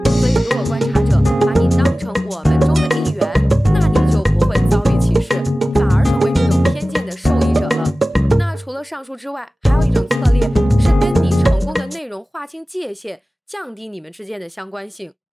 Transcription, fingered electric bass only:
\new Staff \with { instrumentName = "Fingered electric bass" } { \clef bass \time 4/4 \key bes \minor \tempo 4 = 100 bes,,8. r8. des,8. r16 f,8. r8. | ees,8. r8. des,8 aes,,8 ees,8 aes,,8 bes,,8 | bes,,8. r8. des,8. r16 f,8. r8. | ees,8. r8. des,8 r2 |
bes,,8. r8. des,8. r16 f,8. r8. | }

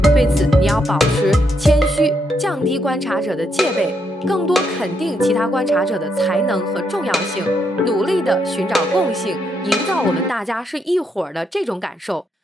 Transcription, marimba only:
\new Staff \with { instrumentName = "Marimba" } { \time 4/4 \key fis \phrygian \tempo 4 = 93 d''8 r16 cis''16 r8 a'16 b'16 r8 d''16 r16 d''16 r16 b'16 r16 | a'16 r8 cis''16 r8 b'16 cis''16 r2 | b'16 r8 d''16 r8 cis''16 d''16 r4. b'16 r16 | a'16 r8 cis''16 r8 b'16 cis''16 r2 | }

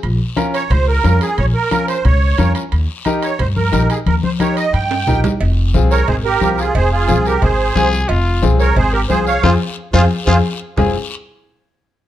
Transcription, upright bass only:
\new Staff \with { instrumentName = "Upright bass" } { \clef bass \time 4/4 \key f \minor \tempo 4 = 179 bes,,8 r4. des,4 f,8 r8 | bes,,8 r4. des,4 f,8 r8 | ees,8 r4. g,4 bes,,8 r8 | ees,8 r4. g,4 bes,,8 r8 |
f,,4 c,4 aes,,4 c,4 | f,,4 c,4 aes,,4 c,4 | f,,4 c,4 aes,,4 c,4 | f,8 r4 f,8 r8 f,8 r4 |
f,,8 r2. r8 | }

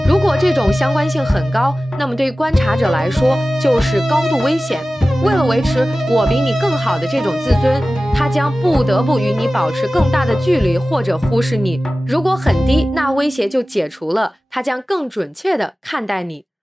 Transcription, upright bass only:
\new Staff \with { instrumentName = "Upright bass" } { \clef bass \time 4/4 \tempo 4 = 97 c4 c4 c2 | c4 c4 c2 | c4 c4 c2 | c4 c4 c2 |
c4 c4 c2 | c,8 r2. r8 | }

